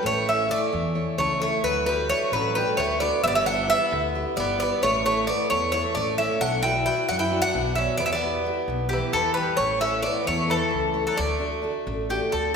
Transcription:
0.03 A1 A3 C#5
0.07 A3
0.25 E4 A4 C#5 E5
0.30 C#4
0.48 A3 E4 A4 D5 E5
0.72 E2 E3
0.95 E4 A4 C#5
1.18 C#2 A3 C#5
1.39 A3 E4 A4 C#5
1.64 D2 D3 F#3 B4
1.86 G3 D4 F#4 A4 B4
2.09 A3 D4 F#4 A4 C#5
2.32 A1 F#3 A3 B4
2.55 G3 D4 F#4 A4 B4
2.77 D2 D3 A3 C#5
3.00 B3 D4 F#4 A4 D5
3.23 G1 G3 B3 E5
3.28 B3 D5
3.35 C#4 E5
3.45 D4 E4 G4 B4 F#5
3.67 E4 G4 B4 E5
3.72 B3
3.91 D2 D3
4.15 E4 G4 B4
4.36 G1 G3 B3 D5
4.58 B3 E4 G4 B4 D5
4.82 A1 A3 C#5
5.05 A3 E4 A4 C#5
5.27 B3 E4 A4 C#5 D5
5.50 E2 E3 A3 C#5
5.72 A3 E4 A4 C#5
5.95 A1 A3 D5
6.18 C#4 E4 A4 C#5 E5
6.40 B1 B3 D4 F#5
6.62 E4 F#4 B4 D5 G5
6.86 E4 F#4 B4 D5 G5
7.09 F#2 F#3 D4 F#5
7.19 E4 G5
7.32 F#4 B4 D5
7.42 D4 F#5
7.54 B1 B3
7.75 C#4 F#4 B4 D5 E5
7.97 E2 E3 B3 D5
8.06 C#4 E5
8.13 B3 D5
8.23 E4 G4 B4
8.45 E4 G4 B4
8.68 B1 B2
8.89 E3 E4 G4 B4
9.12 E2 E3 A4
9.34 G3 E4 G4 B4
9.57 A1 A3 C#5
9.81 C#4 E4 A4 C#5 E5
10.02 B3 E4 A4 C#5 D5
10.24 E2 E3 A3 C#5
10.47 E3 E4 A4 C#5
10.51 A4
10.71 C#2 A3
10.94 E4 A4 C#5
11.07 F#3 A4
11.16 D2 D3 A3 D5
11.40 D4 F#4 A4
11.62 D4 F#4 A4
11.87 A1 A3
12.10 D4 F#4 G4 A4
12.32 D2 D3 A4

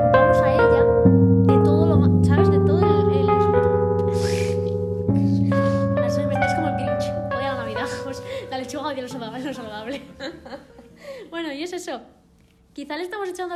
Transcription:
Already playing: A#2 A3 D4 C5 D5 F5
0.14 C5
0.59 A#4
1.05 G#2 F#3 C4
1.49 G#4
1.94 G2 F3 B3
2.38 G4
2.82 G#4
3.28 G#4
3.54 B4
5.08 A2 G3 C#4
5.52 C#5
5.97 D5
6.35 G5
6.42 F#5
6.87 D5
7.31 C#5
7.76 B4
9.11 D3 F#3 C4 A4
9.55 C5
10.70 A#4
10.90 F3 A#3 D#4

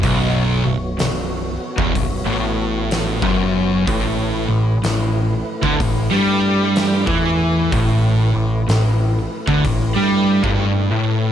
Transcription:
Already playing: B3 F#4 C#5
0.03 B0 B1, kick, open hi-hat
0.65 B0 B1
0.99 B0 B1, snare, open hi-hat
1.78 E1 E2, kick
1.95 B0 B1, kick, open hi-hat
2.26 A1 A2
2.91 snare, open hi-hat
3.22 F#1 F#2, kick
3.87 A1 A2 A3 E4 B4, kick, open hi-hat
4.50 A1 A2
4.84 A1 A2, snare, open hi-hat
5.63 D2 D3, kick
5.80 A1 A2, kick, open hi-hat
6.11 G2 G3
6.76 snare, open hi-hat
7.07 E2 E3, kick
7.72 A1 A2, kick, open hi-hat
8.34 A1 A2
8.69 A1 A2, snare, open hi-hat
9.47 D2 D3, kick
9.64 A1 A2, kick, open hi-hat
9.96 G2 G3
10.43 G1 G2, kick
10.92 A2

